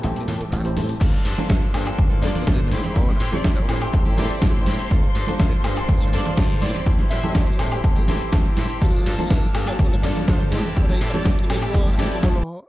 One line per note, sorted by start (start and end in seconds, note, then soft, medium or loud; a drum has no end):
0.00 0.11 A1 medium
0.00 1.00 E3 medium
0.00 1.01 A3 medium
0.00 0.25 C4 medium
0.00 0.25 E4 medium
0.00 0.25 G4 medium
0.00 1.02 A4 medium
0.00 0.25 A4 medium
0.00 1.02 A5 medium
0.00 closed hi-hat medium
0.06 1.01 C4 medium
0.06 1.02 G4 medium
0.15 closed hi-hat medium
0.15 tambourine soft
0.15 high conga medium
0.28 0.36 A2 medium
0.28 open hi-hat medium
0.28 low conga medium
0.40 muted slap bass stroke soft
0.40 closed hi-hat soft
0.40 tambourine medium
0.52 0.78 A1 medium
0.52 closed hi-hat medium
0.64 0.73 C4 medium
0.64 0.73 E4 medium
0.64 0.73 G4 medium
0.64 0.73 C5 medium
0.64 closed hi-hat soft
0.76 0.92 A2 medium
0.76 0.90 C4 medium
0.76 0.90 E4 medium
0.76 0.90 G4 medium
0.76 0.90 A4 medium
0.76 open hi-hat medium
0.76 high conga medium
0.76 low conga medium
0.89 closed hi-hat soft
0.89 tambourine medium
1.00 1.16 G1 loud
1.00 1.23 F3 medium
1.00 1.09 A#3 medium
1.00 1.24 A#3 loud
1.00 1.10 D4 medium
1.00 1.25 D4 loud
1.00 1.10 F4 medium
1.00 1.10 A4 medium
1.00 1.26 A4 loud
1.00 8.83 C5 medium
1.00 8.82 C6 medium
1.00 kick loud
1.00 closed hi-hat medium
1.00 crash loud
1.00 tambourine medium
1.13 closed hi-hat soft
1.13 tambourine soft
1.24 1.33 G2 medium
1.24 1.48 F3 medium
1.24 1.48 A#3 medium
1.24 1.49 D4 medium
1.24 1.50 A4 medium
1.24 open hi-hat loud
1.38 1.51 A#3 medium
1.38 1.51 D4 medium
1.38 1.51 F4 medium
1.38 1.51 A4 medium
1.38 muted slap bass stroke soft
1.38 closed hi-hat medium
1.38 tambourine medium
1.38 high conga medium
1.38 low conga medium
1.49 1.58 G1 medium
1.49 1.86 F3 loud
1.49 1.87 A#3 loud
1.49 1.86 D4 loud
1.49 1.84 A4 loud
1.49 kick loud
1.49 snare loud
1.49 closed hi-hat medium
1.62 closed hi-hat soft
1.62 tambourine soft
1.74 1.89 G2 medium
1.74 1.96 A#3 medium
1.74 1.96 D4 medium
1.74 1.96 F4 medium
1.74 1.96 A4 medium
1.74 open hi-hat loud
1.74 high woodblock medium
1.86 2.12 A#3 soft
1.86 2.10 D4 medium
1.86 2.09 A4 medium
1.86 closed hi-hat medium
1.86 tambourine medium
1.86 high woodblock medium
1.98 2.24 G1 medium
1.98 2.20 A#3 medium
1.98 2.20 D4 medium
1.98 2.20 F4 medium
1.98 2.20 A4 medium
1.98 kick loud
1.98 closed hi-hat medium
1.98 tambourine medium
2.10 2.22 A#3 medium
2.10 2.23 D4 medium
2.10 2.22 A4 medium
2.10 closed hi-hat soft
2.10 tambourine soft
2.10 high conga medium
2.22 2.31 G2 medium
2.22 2.45 F3 medium
2.22 2.70 A#3 medium
2.22 2.46 A#3 medium
2.22 2.70 D4 medium
2.22 2.47 D4 medium
2.22 2.70 F4 medium
2.22 2.70 A4 loud
2.22 2.47 A4 medium
2.22 2.42 D5 medium
2.22 open hi-hat loud
2.35 muted slap bass stroke soft
2.35 closed hi-hat medium
2.35 tambourine medium
2.35 low conga medium
2.46 2.73 G1 medium
2.46 2.70 F3 medium
2.46 2.71 A#3 medium
2.46 2.72 D4 medium
2.46 2.72 A4 loud
2.46 2.66 C5 loud
2.46 kick loud
2.46 snare loud
2.46 closed hi-hat medium
2.46 tambourine medium
2.60 closed hi-hat soft
2.60 tambourine soft
2.70 2.79 A2 loud
2.70 2.84 E3 medium
2.70 2.84 C4 medium
2.70 2.84 E4 medium
2.70 2.82 G4 medium
2.70 open hi-hat loud
2.70 high conga medium
2.83 2.95 C4 medium
2.83 2.95 E4 medium
2.83 2.95 G4 medium
2.83 closed hi-hat medium
2.83 tambourine medium
2.83 low conga medium
2.95 3.11 A1 loud
2.95 3.18 E3 medium
2.95 3.04 C4 medium
2.95 3.19 C4 loud
2.95 3.05 E4 medium
2.95 3.20 E4 loud
2.95 3.05 G4 medium
2.95 3.05 A4 loud
2.95 kick loud
2.95 closed hi-hat medium
2.95 tambourine medium
3.08 snare soft
3.08 closed hi-hat soft
3.08 tambourine soft
3.19 3.28 A2 medium
3.19 3.43 E3 medium
3.19 3.44 C4 medium
3.19 3.44 E4 medium
3.19 3.45 G4 medium
3.19 open hi-hat loud
3.32 3.45 C4 medium
3.32 3.46 E4 medium
3.32 3.46 G4 medium
3.32 3.46 A4 medium
3.32 3.52 D5 loud
3.32 muted slap bass stroke soft
3.32 closed hi-hat medium
3.32 tambourine medium
3.32 high conga loud
3.32 low conga medium
3.44 3.53 A1 medium
3.44 3.82 E3 medium
3.44 3.82 C4 loud
3.44 3.81 E4 loud
3.44 3.80 G4 loud
3.44 kick loud
3.44 snare loud
3.44 closed hi-hat medium
3.44 tambourine medium
3.57 closed hi-hat soft
3.57 tambourine soft
3.69 3.84 A2 medium
3.69 3.90 C4 medium
3.69 3.91 E4 medium
3.69 3.91 G4 medium
3.69 3.91 A4 medium
3.69 open hi-hat loud
3.69 high woodblock medium
3.81 4.07 C4 medium
3.81 4.06 E4 medium
3.81 4.04 G4 medium
3.81 closed hi-hat medium
3.81 tambourine medium
3.81 high woodblock medium
3.93 4.19 A1 medium
3.93 4.15 C4 medium
3.93 4.15 E4 medium
3.93 4.15 G4 medium
3.93 4.15 A4 medium
3.93 kick loud
3.93 closed hi-hat medium
3.93 tambourine medium
4.05 4.17 C4 medium
4.05 4.18 E4 medium
4.05 4.18 G4 medium
4.05 closed hi-hat soft
4.05 tambourine soft
4.05 high conga medium
4.17 4.26 A2 medium
4.17 4.40 E3 medium
4.17 4.88 C4 medium
4.17 4.41 C4 medium
4.17 4.88 E4 medium
4.17 4.42 E4 medium
4.17 4.88 G4 medium
4.17 4.43 G4 medium
4.17 4.89 A4 loud
4.17 4.26 D5 medium
4.17 snare soft
4.17 open hi-hat loud
4.30 4.38 D5 medium
4.30 muted slap bass stroke soft
4.30 closed hi-hat medium
4.30 tambourine medium
4.42 4.68 A1 medium
4.42 4.65 E3 medium
4.42 4.66 C4 medium
4.42 4.67 E4 loud
4.42 4.67 G4 loud
4.42 kick loud
4.42 snare loud
4.42 closed hi-hat medium
4.55 closed hi-hat soft
4.55 tambourine soft
4.66 4.75 A2 loud
4.66 4.79 E3 medium
4.66 4.80 C4 medium
4.66 4.79 E4 medium
4.66 4.77 G4 medium
4.66 open hi-hat loud
4.66 high conga medium
4.79 4.91 C4 medium
4.79 4.92 E4 medium
4.79 4.91 G4 medium
4.79 closed hi-hat medium
4.79 tambourine medium
4.91 5.06 G1 loud
4.91 5.13 F3 medium
4.91 5.00 A#3 medium
4.91 5.14 A#3 loud
4.91 5.00 D4 medium
4.91 5.15 D4 loud
4.91 5.00 F4 medium
4.91 5.00 A4 medium
4.91 5.16 A4 loud
4.91 kick loud
4.91 closed hi-hat medium
4.91 tambourine medium
5.03 closed hi-hat soft
5.03 tambourine soft
5.15 5.24 G2 medium
5.15 5.38 F3 medium
5.15 5.39 A#3 medium
5.15 5.39 D4 medium
5.15 5.40 A4 medium
5.15 open hi-hat loud
5.27 5.41 A#3 medium
5.27 5.41 D4 medium
5.27 5.41 F4 medium
5.27 5.41 A4 medium
5.27 muted slap bass stroke soft
5.27 closed hi-hat medium
5.27 tambourine medium
5.27 high conga loud
5.27 low conga medium
5.39 5.48 G1 medium
5.39 5.77 F3 loud
5.39 5.77 A#3 loud
5.39 5.76 D4 loud
5.39 5.75 A4 loud
5.39 kick loud
5.39 snare loud
5.39 closed hi-hat medium
5.39 tambourine medium
5.52 closed hi-hat soft
5.52 tambourine soft
5.64 5.80 G2 medium
5.64 5.86 A#3 medium
5.64 5.86 D4 medium
5.64 5.86 F4 medium
5.64 5.86 A4 medium
5.64 open hi-hat loud
5.64 high woodblock medium
5.76 6.02 A#3 medium
5.76 6.01 D4 medium
5.76 5.99 A4 medium
5.76 closed hi-hat medium
5.76 tambourine medium
5.76 high woodblock medium
5.88 6.15 G1 medium
5.88 6.10 A#3 medium
5.88 6.10 D4 medium
5.88 6.10 F4 medium
5.88 6.10 A4 medium
5.88 kick loud
5.88 closed hi-hat medium
6.00 6.12 A#3 medium
6.00 6.13 D4 medium
6.00 6.13 A4 medium
6.00 closed hi-hat soft
6.00 tambourine soft
6.00 high conga medium
6.12 6.21 G2 medium
6.12 6.35 F3 medium
6.12 6.60 A#3 medium
6.12 6.36 A#3 medium
6.12 6.60 D4 medium
6.12 6.37 D4 medium
6.12 6.61 F4 medium
6.12 6.61 A4 loud
6.12 6.38 A4 medium
6.12 6.32 D5 medium
6.12 open hi-hat loud
6.25 muted slap bass stroke soft
6.25 closed hi-hat medium
6.25 tambourine medium
6.25 low conga medium
6.37 6.64 G1 medium
6.37 6.60 F3 loud
6.37 6.62 A#3 loud
6.37 6.62 D4 loud
6.37 6.63 A4 loud
6.37 6.57 C5 loud
6.37 kick loud
6.37 snare loud
6.37 closed hi-hat medium
6.37 tambourine medium
6.50 closed hi-hat soft
6.50 tambourine soft
6.61 6.70 A2 loud
6.61 6.74 E3 medium
6.61 6.75 C4 medium
6.61 6.74 E4 medium
6.61 6.73 G4 medium
6.61 6.81 D5 medium
6.61 open hi-hat loud
6.61 high conga medium
6.74 6.85 C4 medium
6.74 6.86 E4 medium
6.74 6.86 G4 medium
6.74 closed hi-hat medium
6.74 tambourine medium
6.74 low conga medium
6.86 7.02 A1 loud
6.86 7.08 E3 medium
6.86 6.95 C4 medium
6.86 7.10 C4 loud
6.86 6.95 E4 medium
6.86 7.10 E4 loud
6.86 6.95 G4 medium
6.86 7.11 G4 loud
6.86 6.95 A4 medium
6.86 kick loud
6.86 closed hi-hat soft
6.99 snare soft
6.99 closed hi-hat soft
6.99 tambourine soft
7.10 7.19 A2 medium
7.10 7.33 E3 medium
7.10 7.34 C4 medium
7.10 7.35 E4 medium
7.10 7.35 G4 medium
7.10 7.47 E5 loud
7.10 open hi-hat loud
7.23 7.36 C4 medium
7.23 7.36 E4 medium
7.23 7.36 G4 medium
7.23 7.36 A4 loud
7.23 muted slap bass stroke soft
7.23 closed hi-hat soft
7.23 tambourine medium
7.23 high conga medium
7.23 low conga medium
7.34 7.43 A1 medium
7.34 7.72 E3 medium
7.34 7.72 C4 loud
7.34 7.72 E4 loud
7.34 7.70 G4 loud
7.34 kick loud
7.34 snare loud
7.34 closed hi-hat medium
7.34 tambourine medium
7.48 closed hi-hat soft
7.48 tambourine soft
7.59 7.75 A2 medium
7.59 7.81 C4 medium
7.59 7.81 E4 medium
7.59 7.81 G4 medium
7.59 7.81 A4 medium
7.59 open hi-hat loud
7.59 high woodblock medium
7.71 7.97 C4 medium
7.71 7.96 E4 medium
7.71 7.94 G4 medium
7.71 closed hi-hat soft
7.71 tambourine medium
7.71 high woodblock medium
7.83 8.10 A1 medium
7.83 8.05 C4 medium
7.83 8.05 E4 medium
7.83 8.06 G4 medium
7.83 8.06 A4 medium
7.83 kick loud
7.83 closed hi-hat medium
7.83 tambourine medium
7.96 8.07 C4 medium
7.96 8.08 E4 medium
7.96 8.08 G4 medium
7.96 closed hi-hat soft
7.96 tambourine soft
7.96 high conga medium
8.07 8.16 A2 loud
8.07 8.31 E3 medium
8.07 8.78 C4 medium
8.07 8.31 C4 medium
8.07 8.79 E4 medium
8.07 8.32 E4 medium
8.07 8.79 G4 medium
8.07 8.33 G4 medium
8.07 8.79 A4 loud
8.07 snare soft
8.07 open hi-hat loud
8.21 muted slap bass stroke soft
8.21 closed hi-hat medium
8.21 tambourine medium
8.32 8.48 A1 medium
8.32 8.55 E3 medium
8.32 8.56 C4 medium
8.32 8.57 E4 loud
8.32 8.58 G4 loud
8.32 kick loud
8.32 snare loud
8.32 closed hi-hat medium
8.32 tambourine medium
8.45 closed hi-hat soft
8.45 tambourine soft
8.56 8.65 A2 loud
8.56 8.69 E3 medium
8.56 8.70 C4 medium
8.56 8.69 E4 medium
8.56 8.68 G4 medium
8.56 open hi-hat loud
8.56 high conga medium
8.69 8.81 C4 medium
8.69 8.82 E4 medium
8.69 8.81 G4 medium
8.69 closed hi-hat medium
8.69 tambourine medium
8.81 8.97 G1 loud
8.81 9.04 F3 medium
8.81 8.90 A#3 medium
8.81 9.05 A#3 medium
8.81 8.90 D4 medium
8.81 9.06 D4 medium
8.81 8.90 F4 medium
8.81 12.44 A4 medium
8.81 8.90 A4 medium
8.81 9.07 A4 loud
8.81 12.44 A5 medium
8.81 kick loud
8.81 closed hi-hat soft
8.81 ride medium
8.81 tambourine medium
8.94 closed hi-hat soft
8.94 tambourine soft
9.05 9.14 G2 medium
9.05 9.29 F3 medium
9.05 9.29 A#3 medium
9.05 9.30 D4 medium
9.05 9.31 A4 medium
9.05 open hi-hat loud
9.05 ride medium
9.18 9.31 A#3 medium
9.18 9.31 D4 medium
9.18 9.31 F4 medium
9.18 9.32 A4 medium
9.18 muted slap bass stroke soft
9.18 closed hi-hat medium
9.18 tambourine medium
9.18 high conga loud
9.18 low conga medium
9.30 9.38 G1 medium
9.30 9.67 F3 medium
9.30 9.67 A#3 loud
9.30 9.67 D4 loud
9.30 9.65 A4 loud
9.30 kick loud
9.30 snare loud
9.30 closed hi-hat medium
9.30 ride medium
9.30 tambourine medium
9.43 closed hi-hat soft
9.43 tambourine soft
9.54 9.70 G2 medium
9.54 9.76 A#3 medium
9.54 9.76 D4 medium
9.54 9.76 F4 medium
9.54 9.76 A4 medium
9.54 open hi-hat loud
9.54 ride medium
9.54 high woodblock medium
9.67 9.93 A#3 medium
9.67 9.92 D4 medium
9.67 9.90 A4 medium
9.67 closed hi-hat medium
9.67 tambourine medium
9.67 high woodblock medium
9.79 10.05 G1 medium
9.79 10.00 A#3 medium
9.79 10.00 D4 medium
9.79 10.01 F4 medium
9.79 10.01 A4 medium
9.79 kick loud
9.79 closed hi-hat medium
9.79 ride medium
9.91 10.03 A#3 medium
9.91 10.04 D4 medium
9.91 10.03 A4 medium
9.91 closed hi-hat soft
9.91 tambourine soft
9.91 high conga medium
10.03 10.11 G2 medium
10.03 10.26 F3 medium
10.03 10.51 A#3 medium
10.03 10.27 A#3 medium
10.03 10.51 D4 medium
10.03 10.28 D4 medium
10.03 10.51 F4 medium
10.03 10.51 A4 loud
10.03 10.28 A4 medium
10.03 10.23 D5 medium
10.03 open hi-hat loud
10.03 ride medium
10.16 muted slap bass stroke soft
10.16 closed hi-hat medium
10.16 tambourine medium
10.16 low conga medium
10.27 10.54 G1 medium
10.27 10.51 F3 medium
10.27 10.52 A#3 medium
10.27 10.53 D4 loud
10.27 10.53 A4 loud
10.27 10.47 C5 medium
10.27 kick loud
10.27 snare loud
10.27 closed hi-hat medium
10.27 ride medium
10.27 tambourine medium
10.40 closed hi-hat soft
10.40 tambourine soft
10.51 10.60 A2 loud
10.51 10.64 E3 medium
10.51 10.65 C4 medium
10.51 10.65 E4 medium
10.51 10.63 G4 medium
10.51 open hi-hat loud
10.51 ride medium
10.51 high conga loud
10.64 10.76 C4 medium
10.64 10.76 E4 medium
10.64 10.76 G4 medium
10.64 closed hi-hat soft
10.64 tambourine medium
10.64 low conga medium
10.76 10.92 A1 loud
10.76 10.99 E3 medium
10.76 10.85 C4 medium
10.76 11.00 C4 medium
10.76 10.85 E4 medium
10.76 11.01 E4 loud
10.76 10.85 G4 medium
10.76 11.02 G4 loud
10.76 10.85 A4 medium
10.76 kick loud
10.76 closed hi-hat medium
10.76 ride medium
10.76 tambourine medium
10.89 snare soft
10.89 closed hi-hat soft
10.89 tambourine soft
11.00 11.09 A2 medium
11.00 11.24 E3 medium
11.00 11.25 C4 medium
11.00 11.25 E4 medium
11.00 11.26 G4 medium
11.00 open hi-hat loud
11.00 ride medium
11.13 11.26 C4 medium
11.13 11.26 E4 medium
11.13 11.26 G4 medium
11.13 11.27 A4 medium
11.13 11.32 D5 loud
11.13 muted slap bass stroke soft
11.13 closed hi-hat medium
11.13 tambourine medium
11.13 high conga medium
11.13 low conga medium
11.25 11.33 A1 medium
11.25 11.62 E3 medium
11.25 11.63 C4 medium
11.25 11.62 E4 loud
11.25 11.60 G4 loud
11.25 kick loud
11.25 snare loud
11.25 closed hi-hat medium
11.25 ride medium
11.25 tambourine medium
11.38 closed hi-hat soft
11.38 tambourine soft
11.50 11.65 A2 medium
11.50 11.71 C4 medium
11.50 11.71 E4 medium
11.50 11.71 G4 medium
11.50 11.72 A4 medium
11.50 open hi-hat loud
11.50 ride medium
11.50 high woodblock medium
11.61 11.87 C4 soft
11.61 11.86 E4 medium
11.61 11.85 G4 medium
11.61 closed hi-hat medium
11.61 tambourine medium
11.61 high woodblock medium
11.73 12.00 A1 medium
11.73 11.96 C4 medium
11.73 11.96 E4 medium
11.73 11.96 G4 medium
11.73 11.96 A4 medium
11.73 kick loud
11.73 closed hi-hat medium
11.73 ride medium
11.73 tambourine medium
11.86 11.97 C4 medium
11.86 11.98 E4 medium
11.86 11.98 G4 medium
11.86 closed hi-hat soft
11.86 tambourine soft
11.86 high conga medium
11.97 12.06 A2 medium
11.97 12.21 E3 medium
11.97 12.44 C4 loud
11.97 12.22 C4 medium
11.97 12.44 E4 medium
11.97 12.22 E4 medium
11.97 12.44 G4 medium
11.97 12.23 G4 medium
11.97 12.44 A4 loud
11.97 12.07 D5 medium
11.97 snare soft
11.97 open hi-hat loud
11.97 ride medium
12.11 12.19 D5 medium
12.11 muted slap bass stroke soft
12.11 closed hi-hat medium
12.11 tambourine medium
12.22 12.44 A1 medium
12.22 12.44 E3 medium
12.22 12.44 C4 medium
12.22 12.44 E4 loud
12.22 12.44 G4 loud
12.22 kick loud
12.22 snare loud
12.22 closed hi-hat medium
12.22 ride medium
12.22 tambourine medium
12.35 closed hi-hat soft
12.35 tambourine soft